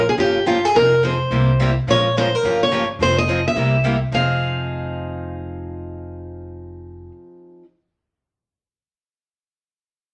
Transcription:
0.09 G#4
0.18 G1 C#3 F3 A#3 F4 G4
0.46 C#3 F3 A#3 F4 G4
0.65 G#4
0.75 F1 F3 C4 D#4 G#4 A#4
1.03 F3 C4 D#4 G#4 C5
1.31 C2 C3 G3 A#3 E4 G4
1.60 C3 G3 A#3 E4 G4
1.87 A#1 F3 G#3 C#4 F4 A#4 C#5
2.17 F3 G#3 C#4 F4 A#4 C5
2.35 A#4
2.43 G1 C#3 F3 A#3 F4 G4
2.63 C#5
2.71 C#3 F3 A#3 F4 G4
2.99 F1 F3 C4 D#4 G#4 C5
3.18 D#5
3.29 F3 C4 D#4 G#4
3.48 E5
3.55 C2 C3 G3 A#3 E4 G4
3.84 C3 G3 A#3 E4 G4
4.12 F1 F3 C4 D#4 G#4 F5

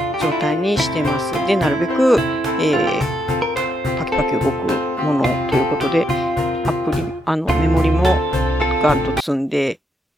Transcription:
Already playing: D2 D3 D4 F4 A4
0.14 G4
0.20 D4 F4 A4, cajon slap
0.32 E4
0.42 F4
0.48 D4 F4 A4, cajon slap
0.76 A1 A2 C4 E4 A4, cajon bass
1.04 C4 E4 C5, cajon bass
1.08 G4
1.32 C4 E4 F4 G4, cajon slap
1.60 C4 E4 A4, cajon bass
1.88 C4 E4 C5, cajon slap
2.17 C4 E4 A4, cajon bass
2.44 C4 E4 A4, cajon slap
2.72 A1 A2 C4 F4 A4, cajon slap
2.87 G4
3.01 A4, cajon bass
3.28 C4 F4 A4, cajon bass
3.42 A#4
3.56 C4 F4 A4 C5, cajon slap
3.84 C4 F4 G4, cajon bass
4.12 C4 F4 A4 C5, cajon slap
4.40 C4 F4 A4, cajon bass
4.68 C4 F4 C5, cajon slap
4.97 C4 F4 G4, cajon slap
5.24 C2 C3 C4 F4 G4, cajon bass
5.52 C4 F4 G4 A4, cajon bass
5.80 C4 F4 G4, cajon slap
6.08 C4 F4 G4, cajon bass
6.36 C4 F4 A#4, cajon bass
6.64 C4 F4 G4, cajon bass
6.92 cajon bass, cajon slap
7.47 D2 D3 C4 D4 F4 A4, cajon bass
7.75 C4 F4 G4, cajon bass
8.03 C4 F4 A4 C5, cajon slap
8.32 C2 C4 F4 C5, cajon bass
8.60 C4 F4 A4, cajon slap
8.88 A1 C4 F4 A4, cajon bass
9.17 C4, cajon slap

